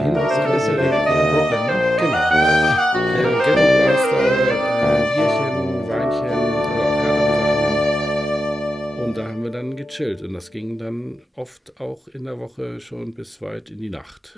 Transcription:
Already playing: D2
0.15 A3 D4 F#4 A#4
0.30 C5
0.45 C3 A4
0.62 A2
0.77 F#2 A3 D4 F#4 C5
0.91 D2 D5
0.95 D5
1.06 D#2 D#5
1.10 D#5
1.39 A#3 D#4 G4
1.52 D5
1.56 D5
1.68 A#1 C5
1.98 A#3 D#4 G4 D#5
2.02 D#5
2.14 F#5
2.31 D#2 G5
2.62 A#3 D#4 G4
2.78 F#5
2.93 A#1 F#4
3.24 A#3 D#4 G4 A#4
3.40 C5
3.53 C2 D5
3.85 C4 D#4 G4 C5
4.04 A#4
4.15 C#2 C5
4.20 C5
4.48 C4 D#4 G4 D5
4.82 D2
5.16 A2 A3 D4 F#4
5.52 F#2
5.90 D2 A3 D4 F#4
6.29 D2 A3 D4 D5
6.33 F#4

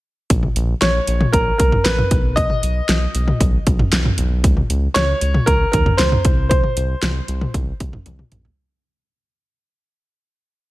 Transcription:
0.30 A#1, kick, closed hi-hat
0.43 mid tom
0.56 A#1, closed hi-hat
0.81 A#1 C#5, snare, closed hi-hat
1.07 A#1, closed hi-hat
1.21 mid tom
1.32 A#1 A#4, kick, closed hi-hat
1.58 C2 A#4, kick, closed hi-hat
1.72 mid tom
1.84 A#1 B4, snare, closed hi-hat
1.98 mid tom
2.11 B1, kick, closed hi-hat
2.36 D#5, kick, closed hi-hat
2.50 mid tom
2.63 B1, closed hi-hat
2.89 B1, snare, closed hi-hat
3.15 B1, closed hi-hat
3.28 mid tom
3.41 B1, kick, closed hi-hat
3.67 B1, kick, closed hi-hat
3.79 mid tom
3.92 B1, snare, closed hi-hat
4.05 mid tom
4.18 B1, closed hi-hat
4.44 C#2, kick, closed hi-hat
4.57 mid tom
4.70 C#2, closed hi-hat
4.94 C#2 C#5, snare, closed hi-hat
5.21 C#2, closed hi-hat
5.34 mid tom
5.46 C#2 A#4, kick, closed hi-hat
5.72 D#2 A#4, kick, closed hi-hat
5.86 mid tom
5.97 C#2 C5, snare, closed hi-hat
6.12 mid tom
6.25 C2, kick, closed hi-hat
6.49 C5, kick, closed hi-hat
6.64 mid tom
6.77 C2, closed hi-hat
7.02 C2, snare, closed hi-hat
7.28 C2, closed hi-hat
7.41 mid tom
7.54 C2, kick, closed hi-hat
7.80 C2, kick, closed hi-hat
7.93 mid tom
8.06 C2, closed hi-hat, high tom
8.19 mid tom
8.32 A#1, closed hi-hat, mid tom
8.45 floor tom

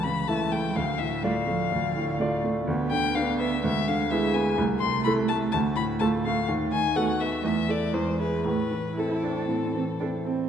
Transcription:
Already playing: C#2 E3
0.03 C#3 B5
0.27 E3 A3 E4 E5 A5
0.51 A3 G5
0.75 D2 A3 F5
0.98 A2 E5
1.23 G3 A3 F4 D5 F5
1.47 F3 A3
1.72 D2 D3
1.96 A2
2.19 A3 F4 D5
2.44 A3
2.67 D2 B3
2.90 D3 G5
3.15 B3 D4 B4 F5
3.39 B3 E5
3.63 D2 G#3 E5
3.88 D3 F5
4.11 G#3 B3 E4 G#4 E5
4.33 B3 G#5
4.58 C2 A3
4.80 C3 C6
5.05 A3 E4 A4 B5
5.28 A3 A5
5.52 D2 A3 A5
5.76 A2 B5
5.99 A3 F4 A4 A5
6.25 A3 F5
6.47 D#2 A3
6.72 D#3 G#5
6.95 A3 B3 F#4 A4 F#5
7.20 B3 E5
7.44 E2 A3 E5
7.68 E4 A4 D5
7.93 E2 G#3 C5
8.19 E4 G#4 B4
8.45 A2 A3 B4
8.71 E3
8.96 C4 E4 A4
9.24 C4 D4
9.49 A2 C4
9.75 E3 C4
10.00 C4 D4 E4 A4
10.24 C4

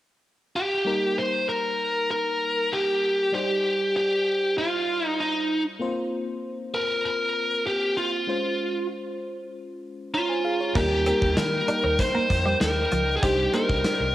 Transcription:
0.56 G4
0.85 G3 A#3 D#4 A#4
1.18 C5
1.49 A#4
2.11 A#4
2.73 G4
3.32 G3 D#4 G4 C5 D5
3.96 G4
4.58 F4
5.06 D#4
5.20 D#4
5.79 A#3 C4 F4 C5
6.74 A#4
7.05 A#4
7.67 G4
7.97 F4
8.27 G#3 C#4 F4 C5
10.14 F4 C#5 A#5
10.29 C5 G#5
10.45 G#4 F5
10.60 F4 C#5
10.75 D#2 D#3 G3 A#3 D#4 G4 A#4 G5, kick, crash
11.06 G3 A#3 C4 D#4 A#4, closed hi-hat
11.22 D#2, muted clean electric guitar stroke, kick
11.37 D#3 A#4, muted clean electric guitar stroke, snare, closed hi-hat
11.68 G3 A#3 D4 D#4 A#4, closed hi-hat
11.84 D#2 C4
11.99 C5, kick, closed hi-hat
12.15 A#3
12.30 F2, muted clean electric guitar stroke, kick, closed hi-hat
12.46 G3
12.61 D#2 A#4, snare, closed hi-hat
12.92 C#2 F3, closed hi-hat
13.17 G#4
13.22 C2 G3 C4 D4 D#4 G4 C5 D5, kick, closed hi-hat
13.53 G3 A#3 D4 D#4 A#4 C5, closed hi-hat
13.69 C2, muted clean electric guitar stroke, kick
13.84 muted clean electric guitar stroke, snare, closed hi-hat
14.00 C2

